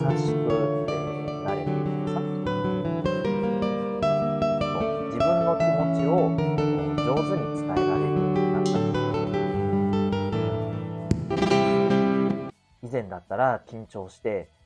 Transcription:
0.08 D3 A3 F4 A4
0.28 A3
0.50 C#5
0.88 D3 D5
1.07 A3
1.28 D5
1.48 G4
1.66 D3 F#3 C4
1.86 F#3
2.07 A4
2.45 A2 B4
2.64 F#3
2.85 E3
3.04 F#3 C5
3.24 G3 A#3 A#4
3.43 A#3
3.62 D5
4.02 D3 E5
4.22 A#3
4.42 E5
4.61 D5
4.80 A3 C#4 A4
5.01 C#4
5.20 E5
5.41 A4
5.60 E3 E5
5.80 C#4
5.99 C#5
6.18 A4
6.38 D3 A#4
6.58 D4 A4
6.78 D4
6.98 D5
7.17 A3 D5
7.37 D4
7.58 D4
7.77 F#4
7.95 D3
8.16 F#3
8.36 G4
8.55 A3
8.66 C4
8.75 A2 A4
8.94 F#3 B4
9.14 A4
9.27 A4
9.34 G4
9.54 G2
9.73 G3
9.93 A4
10.12 G2 A#4
10.32 A2 E3 A3 D4 A4
10.52 E3
10.73 A3
11.11 muted nylon-string guitar stroke
11.31 C4 E4 G4
11.37 G3 C4 E4 G4
11.41 G3 C4 E4 G4
11.46 G3 C4 E4 G4
11.50 C3 G3 C4 E4 G4
11.89 C3 G3 C4 E4 G4
12.30 muted nylon-string guitar stroke

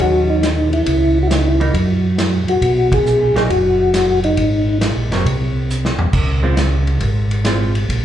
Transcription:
Already playing: F#3 C#4 D#4
0.00 D#2 F#4
0.30 D#4
0.43 snare, hi-hat pedal, ride
0.73 E4, ride
0.86 C#2, kick, ride
1.23 F#4
1.27 E4, snare, hi-hat pedal, ride
1.36 D#4
1.48 E4
1.60 E3 A#3 D#4, ride
1.73 F#2, kick, ride
2.18 snare, hi-hat pedal, ride
2.47 F#2 F#4, ride
2.61 B1, kick, ride
2.92 G#4, kick, ride
3.06 hi-hat pedal
3.35 A#1 F#3 A#3 D#4 G#4, snare, ride
3.50 F#1 F#4, kick, ride
3.94 snare, hi-hat pedal, ride
4.24 D#4, ride
4.37 G#1, kick, ride
4.81 snare, hi-hat pedal, ride
4.96 A#1
5.10 F#1 F#3 A#3 C4, snare, ride
5.25 C2, kick, ride
5.70 hi-hat pedal
5.85 snare
5.99 C2, floor tom
6.13 C#2, kick, crash
6.43 G#3 C4 F4
6.57 snare, hi-hat pedal, ride
6.87 ride
7.00 G#1, kick, ride
7.31 ride
7.45 G#3 C4 F4, snare, hi-hat pedal, ride
7.75 ride
7.89 A#1, kick, ride

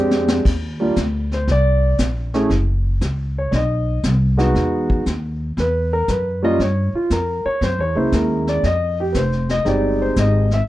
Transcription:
Already playing: F2 G#3 C4 D4 G4
0.11 snare
0.28 snare
0.45 D#2, brush sweep, kick, snare, crash
0.80 G3 A#3 D4 F4
0.96 D2, kick, snare, hi-hat pedal
1.31 C5, snare
1.48 C2 D5, brush sweep, kick, snare
1.98 A#1, kick, snare, hi-hat pedal
2.34 A3 C#4 E4 G#4, snare
2.50 F#1, brush sweep, kick, snare
3.01 C#2, kick, snare, hi-hat pedal
3.38 C#5
3.51 B1 D5 D#5, brush sweep, kick, snare
4.03 C2, kick, snare, hi-hat pedal
4.37 G#3 B3 D#4 F#4, snare
4.55 E2, brush sweep, kick, snare
4.90 kick
5.06 D#2, kick, snare, hi-hat pedal
5.57 E2 B4, brush sweep, kick, snare
5.93 A#4
6.08 F#2 B4, kick, snare, hi-hat pedal
6.42 G3 A#3 C#4 F4 D#5
6.59 G2 C#5, brush sweep, kick, snare
6.93 F4, muted upright bass stroke
7.10 F2 A#4, kick, snare, hi-hat pedal
7.45 C#5, muted upright bass stroke
7.61 F#2 C5, brush sweep, kick, snare
7.78 E2 C#5
7.95 C#2 G#3 A#3 C#4 E4 C5
8.12 D#2 A#4, kick, snare, hi-hat pedal
8.47 D5, snare
8.63 F2 D#5, brush sweep, kick, snare
9.00 G4
9.13 F1 B4 C5, kick, snare, hi-hat pedal
9.32 snare
9.49 D#5, snare
9.65 G1 G#3 C4 D#4 G4 D5, brush sweep, kick, snare
10.02 C5
10.16 G#1 D#5, kick, snare, hi-hat pedal
10.51 E5, snare

